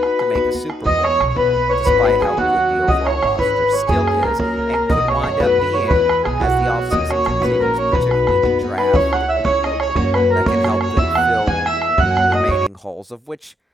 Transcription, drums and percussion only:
0.03 bodhran
0.19 bodhran
0.35 bodhran
0.45 bodhran
0.55 bodhran
0.70 bodhran
0.86 bodhran
1.04 bodhran
1.20 bodhran
1.36 bodhran
1.46 bodhran
1.55 bodhran
1.87 bodhran
2.05 bodhran
2.22 bodhran
2.38 bodhran
2.48 bodhran
2.57 bodhran
2.88 bodhran
3.07 bodhran
3.23 bodhran
3.39 bodhran
3.48 bodhran
3.58 bodhran
3.89 bodhran
4.08 bodhran
4.23 bodhran
4.40 bodhran
4.58 bodhran
4.74 bodhran
4.90 bodhran
5.08 bodhran
5.24 bodhran
5.40 bodhran
5.49 bodhran
5.58 bodhran
5.91 bodhran
6.09 bodhran
6.25 bodhran
6.41 bodhran
6.51 bodhran
6.60 bodhran
6.92 bodhran
7.10 bodhran
7.26 bodhran
7.42 bodhran
7.51 bodhran
7.61 bodhran
7.93 bodhran
8.11 bodhran
8.27 bodhran
8.43 bodhran
8.53 bodhran
8.62 bodhran
8.78 bodhran
8.94 bodhran
9.13 bodhran
9.45 bodhran
9.64 bodhran
9.80 bodhran
9.96 bodhran
10.14 bodhran
10.46 bodhran
10.64 bodhran
10.81 bodhran
10.97 bodhran
11.15 bodhran
11.47 bodhran
11.66 bodhran
11.82 bodhran
11.98 bodhran
12.17 bodhran
12.32 bodhran
12.49 bodhran

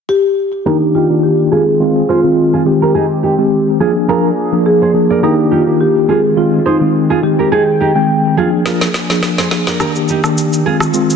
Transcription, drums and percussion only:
8.66 snare
8.81 snare
8.94 snare
9.10 snare
9.23 snare
9.38 snare
9.51 snare
9.67 snare
9.80 cross-stick, shaker
9.95 shaker
10.08 shaker
10.24 cross-stick, shaker
10.38 shaker
10.53 shaker
10.80 cross-stick, shaker
10.94 shaker
11.10 shaker

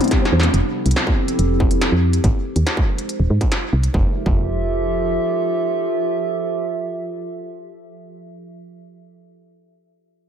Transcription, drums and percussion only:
0.01 closed hi-hat, high tom
0.04 closed hi-hat
0.08 kick, snare, closed hi-hat
0.11 closed hi-hat
0.25 snare
0.40 snare, closed hi-hat, high tom
0.54 closed hi-hat
0.86 closed hi-hat
0.91 closed hi-hat
0.96 snare
1.07 kick
1.28 closed hi-hat
1.39 closed hi-hat
1.60 kick
1.71 closed hi-hat
1.81 snare, closed hi-hat
2.13 closed hi-hat
2.24 kick, closed hi-hat
2.56 closed hi-hat
2.67 snare, closed hi-hat
2.77 kick
2.98 closed hi-hat
3.09 closed hi-hat
3.41 kick, closed hi-hat
3.52 snare, closed hi-hat
3.83 closed hi-hat
3.94 kick
4.26 kick

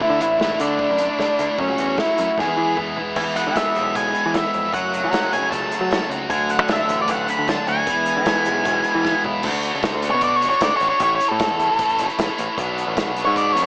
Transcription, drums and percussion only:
0.01 kick
0.21 closed hi-hat
0.40 kick, snare
0.60 closed hi-hat
0.79 kick
0.98 closed hi-hat
1.19 kick, snare
1.39 closed hi-hat
1.58 kick
1.78 closed hi-hat
1.98 kick, snare
2.18 closed hi-hat
2.37 kick, snare
2.76 kick, mid tom
2.96 floor tom
3.16 kick, crash
3.36 closed hi-hat
3.56 kick, snare, closed hi-hat
3.75 closed hi-hat
3.95 kick, closed hi-hat
4.15 closed hi-hat
4.34 kick, snare, closed hi-hat
4.53 closed hi-hat
4.74 kick, closed hi-hat
4.93 closed hi-hat
5.13 kick, snare, closed hi-hat
5.33 closed hi-hat
5.52 kick, closed hi-hat
5.71 closed hi-hat
5.91 kick, snare, closed hi-hat
6.11 closed hi-hat
6.30 kick, closed hi-hat
6.49 closed hi-hat
6.69 kick, snare, closed hi-hat
6.89 closed hi-hat
7.08 kick, closed hi-hat
7.28 closed hi-hat
7.48 kick, snare, closed hi-hat
7.67 closed hi-hat
7.87 kick, closed hi-hat
8.06 closed hi-hat
8.26 kick, snare, closed hi-hat
8.45 closed hi-hat
8.65 kick, closed hi-hat
8.84 closed hi-hat
9.05 kick, snare
9.24 kick
9.43 kick, crash
9.63 closed hi-hat
9.83 kick, snare, closed hi-hat
10.02 closed hi-hat
10.21 kick, closed hi-hat
10.42 closed hi-hat
10.51 closed hi-hat
10.61 kick, snare, closed hi-hat
10.80 closed hi-hat
11.00 kick, closed hi-hat
11.20 closed hi-hat
11.39 kick, snare, closed hi-hat
11.59 closed hi-hat
11.78 kick, closed hi-hat
11.89 closed hi-hat
11.98 closed hi-hat
12.09 closed hi-hat
12.18 kick, snare, closed hi-hat
12.38 closed hi-hat
12.58 kick, closed hi-hat
12.78 closed hi-hat
12.97 kick, snare, closed hi-hat
13.17 closed hi-hat
13.36 kick, closed hi-hat
13.57 closed hi-hat

